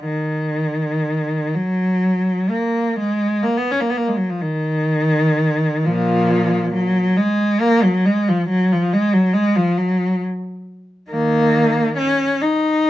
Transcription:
0.05 D#3
1.55 F#3
2.50 A#3
2.99 G#3
3.43 A#3
3.57 B3
3.71 C#4
3.81 A#3
3.90 B3
3.97 A#3
4.08 G#3
4.17 F#3
4.30 F3
4.41 D#3
5.86 A#2 F3
6.73 F#3
7.17 G#3
7.61 A#3
7.83 F#3
8.05 G#3
8.29 F3
8.49 F#3
8.72 F3
8.93 G#3
9.14 F#3
9.33 G#3
9.56 F3
9.78 F#3
11.10 D#3 A#3
11.97 C#4
12.42 D#4

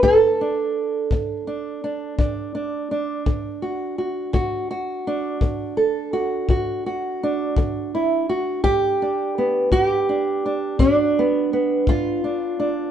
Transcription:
Already playing: D4
0.03 D3 A4, kick
0.41 D4
1.11 D3, kick
1.47 D4
1.84 D4
2.18 D3 D4, kick
2.31 G4
2.55 D4
2.91 D4
3.26 D3, kick
3.62 F#4
3.98 F#4
4.33 D3 F#4, kick
4.71 F#4
5.07 D4
5.41 D3, kick
5.77 A4
6.13 F#4
6.49 D3 F#4, kick
6.86 F#4
7.23 D4
7.56 D3, kick
7.95 E4
8.29 F#4
8.64 G2 G4, kick
9.02 D4
9.38 B3
9.72 G2 F#4, kick
9.83 G4
10.09 D4
10.46 D4
10.79 G2 D4, kick
10.91 F#4
11.19 B3
11.53 B3
11.87 G2 F4, kick
12.24 D4
12.60 D4

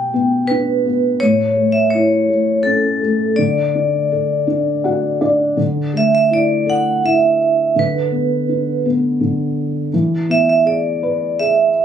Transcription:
Already playing: B2 B3 G4 G5
0.13 B3
0.47 D4 B4
0.85 B3
1.20 A2 C#5
1.56 A3
1.72 E5
1.90 E4 C#5
2.29 A3
2.63 C#4 A4
3.02 A3
3.36 D3 D5
3.75 D4
4.11 A4
4.47 D4
4.84 F#4 F#5
5.21 D4 D5
5.57 D3
5.93 A3 E5
6.15 E5
6.30 E4 D5
6.66 A4
6.70 F#5
7.03 E4 E5
7.75 D3 B4
8.12 B3
8.49 D4
8.85 B3
9.20 D3
9.93 E3
10.29 B3 E5
10.49 E5
10.65 G#4 D5
11.03 B4
11.39 G#4 E5

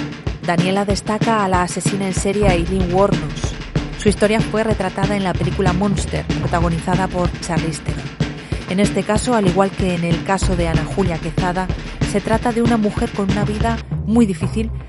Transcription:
0.11 snare
0.26 kick, snare
0.43 snare
0.58 snare, hi-hat pedal
0.74 snare
0.90 kick, snare
1.06 snare
1.21 snare, hi-hat pedal
1.38 snare
1.53 kick, snare
1.70 snare
1.86 snare, hi-hat pedal
2.01 snare
2.09 snare
2.17 kick, snare
2.32 snare
2.48 snare, hi-hat pedal
2.65 snare
2.80 kick, snare
2.88 snare
2.96 snare
3.12 snare, hi-hat pedal
3.29 snare
3.36 snare
3.44 kick, snare
3.52 snare
3.60 snare
3.76 kick, snare, hi-hat pedal
3.92 snare
4.07 kick, snare
4.16 snare
4.24 snare
4.39 kick, snare, hi-hat pedal
4.55 snare
4.71 kick, snare
4.79 snare
4.88 snare
5.03 kick, snare, hi-hat pedal
5.19 snare
5.35 kick, snare
5.43 snare
5.50 snare
5.66 kick, snare, hi-hat pedal
5.82 snare
5.98 kick, snare
6.06 snare
6.14 snare
6.30 kick, snare, hi-hat pedal
6.46 snare
6.54 snare
6.61 kick, snare
6.70 snare
6.77 snare
6.93 kick, snare, hi-hat pedal
7.09 snare
7.17 snare
7.25 kick, snare
7.33 snare
7.41 snare
7.57 kick, snare, hi-hat pedal
7.73 snare
7.88 kick, snare
7.97 snare
8.05 snare
8.20 kick, snare, hi-hat pedal
8.36 snare
8.52 kick, snare
8.60 snare
8.68 snare
8.84 kick, snare, hi-hat pedal
9.00 snare
9.16 kick, snare
9.24 snare
9.31 snare
9.47 kick, snare, hi-hat pedal
9.63 snare
9.72 snare
9.79 kick, snare
9.88 snare
9.95 snare
10.11 kick, snare, hi-hat pedal
10.27 snare
10.42 kick, snare
10.51 snare
10.58 snare
10.74 kick, snare, hi-hat pedal
10.90 snare
10.98 snare
11.06 kick, snare
11.13 snare
11.22 snare
11.38 kick, snare, hi-hat pedal
11.54 snare
11.69 kick, snare
11.78 snare
11.85 snare
12.01 kick, snare, hi-hat pedal
12.18 snare
12.26 snare
12.33 kick, snare
12.41 snare
12.49 snare
12.65 kick, snare, hi-hat pedal
12.81 snare
12.89 snare
12.97 kick, snare
13.05 snare
13.13 snare
13.29 kick, snare, hi-hat pedal
13.45 snare
13.53 snare
13.60 kick, snare
13.69 snare
13.76 snare

